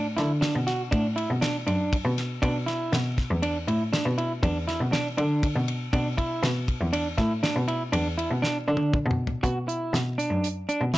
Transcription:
Already playing: A2
0.17 D3 E4, snare, ride
0.41 D4, snare, ride
0.56 B2
0.67 F#4, snare, ride
0.91 A2 D4, kick, ride
1.16 E4, ride
1.30 B2
1.41 D4, snare, ride
1.67 F#2 D4, ride
1.93 kick, ride
2.05 B2
2.18 snare, ride
2.42 B2 D4, kick, ride
2.66 E4, snare, ride
2.93 B2, snare, ride
3.18 kick, snare, ride
3.31 E2
3.42 D4, ride
3.68 A2 E4, ride
3.93 D4, snare, ride
4.06 B2
4.18 E4, ride
4.43 E2 D4, kick, ride
4.68 E4, snare, ride
4.81 B2
4.92 D4, snare, ride
5.17 D3 D4, ride
5.43 kick, ride
5.56 B2
5.68 ride
5.93 B2 D4, kick, ride
6.18 E4, kick, ride
6.43 B2, snare, ride
6.68 kick, ride
6.81 E2
6.93 D4, ride
7.17 A2 E4, kick, snare, ride
7.43 D4, snare, ride
7.56 B2
7.68 E4, ride
7.92 E2 D4, ride
8.18 E4, ride
8.31 B2
8.42 D4, snare
8.68 D3 D4
8.77 high tom
8.94 kick, mid tom
9.06 B2
9.11 mid tom
9.27 floor tom
9.43 B2 F#4, kick, closed hi-hat
9.68 E4, closed hi-hat
9.93 B2, snare, closed hi-hat
10.18 D4, closed hi-hat
10.31 F#2
10.44 closed hi-hat
10.69 D4, closed hi-hat
10.81 B2
10.94 E4, snare, closed hi-hat

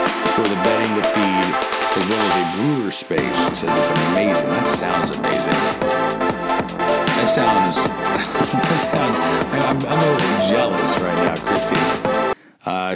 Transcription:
Already playing: riser
0.04 F1 A3 C4 E4 F4 A4 C5 E5 A5, kick, snare, closed hi-hat
0.25 F1 C4 F4 A4 E5 A5, snare, closed hi-hat
0.45 kick, snare, closed hi-hat
0.55 F1 C4 F4 A4 E5 A5
0.65 D5, snare, closed hi-hat
0.68 closed hi-hat
0.71 closed hi-hat
0.84 F1 C4 F4 A4 E5 A5, kick, snare, closed hi-hat
1.03 A3 C4 E4 F4 C5 E5, snare, closed hi-hat
1.14 F1 C4 F4 A4 E5 A5
1.23 A5, kick, snare, closed hi-hat
1.33 A5
1.43 snare, open hi-hat
1.53 E1 C4 G4 A4 E5 C6
1.60 E1 A3 C4 E4 G4 A4 E5, kick, snare, closed hi-hat
1.64 C5
1.72 snare
1.81 E1 C4 G4 A4 E5 A5, snare, closed hi-hat
1.92 snare
2.01 kick, snare, closed hi-hat
2.11 E1 C4 G4 A4 E5 A5, snare
2.20 snare, closed hi-hat
2.24 closed hi-hat
2.27 G5, snare, closed hi-hat
2.58 A3 C4 E4 G4 C5
3.18 D1 C4 F4 A4 D5 A5, kick, closed hi-hat, crash, impact
3.37 D1 C4 F4 A4 D5 A5, closed hi-hat
3.48 kick
3.57 closed hi-hat
3.67 D1 C4 F4 A4 D5 A5
3.76 D5, closed hi-hat, open hi-hat
3.83 closed hi-hat
3.96 D1 C4 F4 A4 D5 A5, snare, closed hi-hat
4.15 E5, closed hi-hat
4.26 D1 C4 F4 A4 D5 A5
4.35 D5, closed hi-hat
4.54 closed hi-hat
4.65 D2 C4 F4 A4 D5 C6
4.74 A1 C4 G4, kick, closed hi-hat
4.93 A1 C4 G4 A4 E5 A5, closed hi-hat
5.04 kick
5.13 closed hi-hat
5.23 A1 C4 G4 A4 E5 A5
5.32 E5, kick, closed hi-hat, open hi-hat
5.39 closed hi-hat
5.52 A1 C4 G4 A4 E5 A5, snare, closed hi-hat
5.71 kick, closed hi-hat
5.82 A1 C4 G4 A4 C5 E5 A5, kick
5.91 closed hi-hat
6.10 closed hi-hat
6.20 F1 C4 F4 A4 E5 A5
6.29 F1, kick, closed hi-hat
6.49 F1 C4 F4 A4 E5 A5, closed hi-hat
6.59 kick
6.69 closed hi-hat
6.79 F1 C4 F4 A4 E5 A5
6.88 D5, closed hi-hat, open hi-hat
6.94 closed hi-hat
7.07 F1 C4 F4 A4 E5 A5, snare, closed hi-hat
7.27 E5, closed hi-hat
7.37 F1 C4 F4 A4 E5 A5
7.46 A5, closed hi-hat
7.57 A5
7.66 closed hi-hat
7.76 E1 C4 G4 A4 E5 C6
7.85 E1 A4 E5 A5, kick, closed hi-hat
8.05 E1 C4 G4 A4 E5 A5, closed hi-hat
8.15 kick
8.25 closed hi-hat
8.35 E1 C4 G4 A4 E5 A5
8.44 kick, closed hi-hat, open hi-hat
8.50 G5, closed hi-hat
8.63 E1 C4 G4 A4 E5 A5, snare, closed hi-hat
8.83 E1 E5, kick, closed hi-hat
8.93 D5, kick
9.03 closed hi-hat
9.13 E2 C4 G4 A4 E5 B5
9.22 closed hi-hat
9.41 D1 A4 D5 A5, kick, closed hi-hat
9.61 D1 C4 F4 A4 D5 A5, closed hi-hat
9.71 kick
9.80 closed hi-hat
9.90 D1 C4 F4 A4 D5 A5
10.00 D5, closed hi-hat, open hi-hat
10.06 closed hi-hat
10.19 D1 C4 F4 A4 D5 A5, snare, closed hi-hat
10.39 E5, closed hi-hat
10.49 D1 C4 F4 A4 D5 A5
10.58 D5, closed hi-hat
10.78 closed hi-hat
10.88 D2 C4 F4 A4 D5 C6
10.97 A1 C4 G4 A4 E5 A5, kick, closed hi-hat
11.17 A1 C4 G4 A4 E5 A5, closed hi-hat
11.27 kick
11.36 closed hi-hat
11.47 A1 C4 G4 A4 E5 A5
11.55 E5, kick, closed hi-hat, open hi-hat
11.62 closed hi-hat
11.75 A1 C4 G4 A4 E5 A5, snare, closed hi-hat
11.94 kick, closed hi-hat
12.05 A1 C4 G4 A4 C5 E5 A5, kick
12.14 closed hi-hat

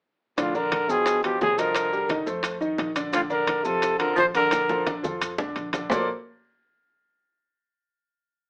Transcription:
0.37 A#1 A2 D3 D4 F4 D5, high bongo, high conga, high timbale, maracas
0.55 D3 D4 A#4 D5, high conga, maracas
0.72 high bongo, high conga, high timbale, maracas
0.89 G1 B2 F3 F4 G#4 G5, high bongo, high conga, maracas
1.06 high bongo, high conga, high timbale, maracas
1.23 B2 F3 F4 G4, high bongo, high conga, high timbale, maracas
1.41 C2 B2 G#4, high bongo, low bongo, high conga, low timbale, maracas
1.58 D3 F3 F4 A#4 D#5, high bongo, high timbale, maracas
1.75 high bongo, high conga, high timbale, maracas
1.93 G3 G4 A#4, high conga, maracas
2.09 D#3 D#4 D#5, high bongo, high conga, high timbale, maracas
2.26 F2 A3 A4 C5, high bongo, high conga, maracas
2.43 high bongo, high conga, high timbale, maracas
2.61 D#3 D#4 D#5, high bongo, high conga, maracas
2.78 A#1, high bongo, low bongo, high conga, high timbale, maracas
2.96 D3 D4 D5, high bongo, high conga, high timbale, maracas
3.12 A2 D3 D4 F4 D5, high bongo, high conga, high timbale, maracas
3.30 D3 D4 A#4 D5, high conga, maracas
3.47 high bongo, high conga, high timbale, maracas
3.64 F2 C3 F3 F4 A4, high bongo, high conga, maracas
3.82 high bongo, high conga, high timbale, maracas
3.98 D3 F3 F4 A4 A#4, high bongo, high conga, high timbale, maracas
4.16 A#1 F3 C5, high bongo, low bongo, high conga, maracas
4.35 D3 D4 A#4 D5, high bongo, high conga, high timbale, maracas
4.51 high bongo, high conga, high timbale, maracas
4.69 F3 F4 A4, high bongo, high conga, maracas
4.87 D3 D4 D5, low bongo, high conga, high timbale, maracas
5.03 F2 F3 F4 A4, low bongo, high conga, maracas
5.21 low conga, high timbale, maracas
5.38 D3 D4 D5, low bongo, low conga, maracas
5.56 A#1, low conga, high timbale, maracas
5.73 D3 D4 D5, low bongo, low conga, high timbale, maracas
5.90 A#1 A#3 F4 A4 A#4 C5 D5, low bongo, low conga, low timbale, maracas

